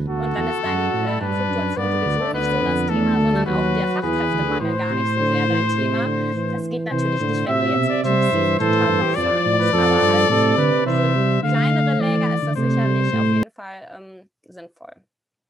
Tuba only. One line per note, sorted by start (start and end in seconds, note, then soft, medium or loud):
0.09 0.36 D2 medium
0.37 0.50 E2 medium
0.65 0.92 F#2 medium
0.93 1.20 A2 medium
1.21 1.50 G2 medium
1.49 1.77 F#2 medium
1.77 2.05 G2 medium
2.05 2.18 D2 medium
2.33 2.61 D2 medium
2.62 2.91 F2 medium
2.90 3.19 E2 medium
3.18 3.46 D2 medium
3.46 3.83 D#2 medium
4.03 4.30 E2 medium
4.32 4.60 D2 medium
4.60 6.58 A2 medium
6.91 7.17 C3 medium
7.20 7.47 A2 medium
7.48 7.75 A2 medium
7.75 7.88 B2 medium
8.04 8.31 C3 medium
8.32 8.59 G2 medium
8.60 8.88 A2 medium
8.88 9.01 G2 medium
9.17 9.30 F2 medium
9.45 9.73 A2 medium
9.73 10.01 F2 medium
10.01 10.29 G2 medium
10.29 10.57 A2 medium
10.58 10.71 D3 medium
10.86 11.41 C3 medium
11.42 11.95 D3 medium
11.99 12.41 E3 medium
12.42 12.56 D3 medium
12.56 13.12 C3 medium
13.12 13.43 A2 medium